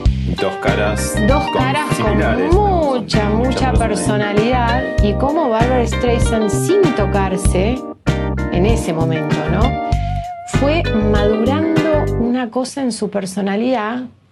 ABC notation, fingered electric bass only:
X:1
M:4/4
L:1/16
Q:1/4=97
K:Cm
V:1 name="Fingered electric bass" clef=bass
C,,2 z2 C,,3 C,,2 z C, z2 C,,2 z | C,,2 z2 C,,3 C,,2 z C, z2 C,,2 z | C,,2 z2 C,,3 C,,2 z C, z2 C,,2 z | C,,2 z2 C,,3 C,,2 z C, z2 D,,2 z |
G,,,2 z2 G,,,3 G,,,2 z G,, z2 G,,,2 z |]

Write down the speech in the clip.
Dos caras. Dos con- caras con mucha, mucha, personalidad. Y cómo Barbara Streisand, sin tocarse, en ese momento, ¿no? Fue madurando una cosa en su personalidad